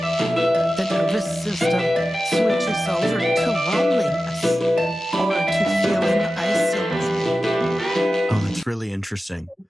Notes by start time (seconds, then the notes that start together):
Already playing: E2
0.03 E5
0.19 B1 E4 G4 A4, cowbell, high conga, low conga, low timbale, short guiro
0.36 E4 G4 B4 E5, short guiro
0.55 E2, cowbell, high conga, long guiro
0.90 E4 G4 D5, cowbell, high conga, short guiro
1.08 short guiro
1.25 E2, cowbell, high conga, long guiro
1.61 B1 E4 G4 B4 G5, cowbell, high conga, short guiro
1.78 E4 G4 B4 E5, short guiro
1.96 E2 D5, cowbell, high conga, long guiro
2.14 G5
2.31 E4 G4 B4 E5, cowbell, high conga, short guiro
2.49 D5, low conga, short guiro
2.67 E2 G5, cowbell, high conga, long guiro
2.86 E5
3.02 B1 E4 G4 A4 D5, cowbell, high conga, low conga, short guiro
3.19 E4 G4 B4 G5, short guiro
3.37 E2 E5, cowbell, high conga, long guiro
3.55 D5
3.72 E4 G4 B4 E5, cowbell, high conga, short guiro
3.90 short guiro
4.07 E2, cowbell, high conga, long guiro
4.43 B1 E4 G4 B4, cowbell, high conga, short guiro
4.60 E4 G4 B4, short guiro
4.78 E2 A5, cowbell, high conga, long guiro
5.13 E4 G4 D5 B5, cowbell, high conga, short guiro
5.31 G5, short guiro
5.47 E2 E5, cowbell, high conga, long guiro
5.65 G2 E5, high timbale
5.83 F#2 E4 G4 B4 D5, cowbell, high conga, low conga, short guiro
5.90 low timbale
6.01 E2 E4 G4 B4 C5 E5, low timbale, short guiro
6.20 E2 B4 E5, long guiro
6.37 B4 C5 E5
6.54 E4 G4 B4, high conga, short guiro
6.72 A4 C5, short guiro
6.90 E2 G4 B4, low conga, long guiro
7.07 high conga
7.25 B1 E4 G4 B4, high conga, short guiro
7.43 E4 G4 A4 B4, short guiro
7.60 E2, low conga, long guiro
7.79 G4 B4
7.95 E4 G4 B4, high conga, short guiro
8.13 short guiro
8.31 E2, low conga, long guiro
8.49 high conga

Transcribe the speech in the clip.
the nervous system switches over to loneliness or to feeling isolated. Oh, that's really interesting.